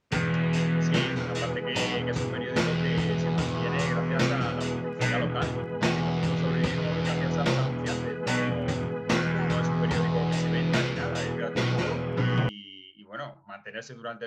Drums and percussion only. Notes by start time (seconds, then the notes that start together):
0.12 kick, closed hi-hat
0.53 closed hi-hat
0.94 snare, closed hi-hat
1.15 snare
1.35 closed hi-hat
1.76 closed hi-hat
2.16 kick, closed hi-hat
2.56 snare, closed hi-hat
2.97 kick, closed hi-hat
3.38 kick, closed hi-hat
3.79 closed hi-hat
4.19 snare, closed hi-hat
4.40 snare
4.60 closed hi-hat
5.01 closed hi-hat
5.42 kick, closed hi-hat
5.82 snare, closed hi-hat
6.23 kick, closed hi-hat
6.64 kick, closed hi-hat
7.05 closed hi-hat
7.46 snare, closed hi-hat
7.86 closed hi-hat
8.27 closed hi-hat
8.68 kick, closed hi-hat
9.09 snare, closed hi-hat
9.50 kick, closed hi-hat
9.91 kick, closed hi-hat
10.32 closed hi-hat
10.73 snare, closed hi-hat
10.95 snare
11.15 closed hi-hat
11.56 snare
11.77 snare
12.17 high tom
12.37 mid tom